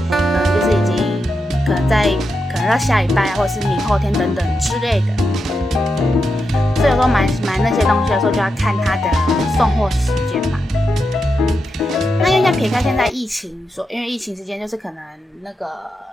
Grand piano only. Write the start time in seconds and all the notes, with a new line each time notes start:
0.61 G#3 B3 D4 F4
0.98 G#3 B3 D4 G#4
1.28 D#5
1.54 F5
1.67 C#3 F#3 C4 D#4
2.04 F3 A#3 D#4 F#4
2.29 F5
2.33 F#5
2.60 G#5
3.09 F3 A#3 D#4 F#4
3.34 F5
3.39 F#5
3.65 G#5
4.14 D#3 G#3 C#4 F4
4.45 F#5
4.70 A#5
5.18 D#3 G#3 C#4 F4
5.49 F4 A#4 C5 F5
5.75 G4 C5 D#5 G5
5.98 B2 E3 A3 D4 F4 A#4 C5 F5
6.14 C3 F3 A#3 D#4
6.54 G4 C5 D#5 G5
6.76 D#3 G#3 D4 G4 G#4 D#5 F5 G#5
7.06 G4 C5 D#5 G5
7.18 A#2 D#3 G#3 D4
7.59 A#4 F5 G5 A#5
7.70 D#3 G#3 D4 G4
7.85 C5 G5 G#5 C6
8.11 A#4 F5 G5 A#5
8.22 C3 F3 A#3 D#4
8.63 C6
8.78 D#5
8.90 F#5
9.03 A#5
9.16 C6
9.27 E3 F#3 C4 D#4 A#5
9.43 G#5
9.57 G5
9.68 F#5
10.08 B4
10.34 B2 E3 A3 D#4
10.75 E5
10.88 G#4
11.00 B4
11.14 E5
11.38 E3 A3 D#4 G#4
11.79 D#4 G#4 B4 D#5
11.94 E4 B4 C#5 E5
12.20 F#4 C#5 D#5 F#5
12.32 G#4 D#5 E5 G#5
12.43 C#3 F#3 B3 E4
12.84 F#4 C#5 D#5 F#5
12.99 G#4 D#5 E5 G#5